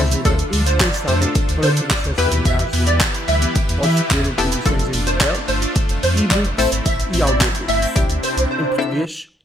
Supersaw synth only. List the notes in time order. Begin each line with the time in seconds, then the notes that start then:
Already playing: A3 C4 E4
0.25 D3 D4 F4 A4
2.18 E3 E4 G4 B4
4.66 A3 D4 F4
6.58 C4 E4
7.96 C3 D4